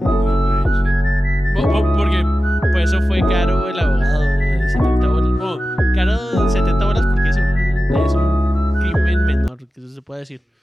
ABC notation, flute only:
X:1
M:4/4
L:1/8
Q:1/4=152
K:F#dor
V:1 name="Flute"
d' e'2 f' g' a' b' a' | c' d'2 e' f' g' f' z | d' e'2 f' g' a' b' a' | c' d'2 e' f' g' f' z |
d' e'2 f' g' a' b' a' | c' d'2 e' f' g' f' z |]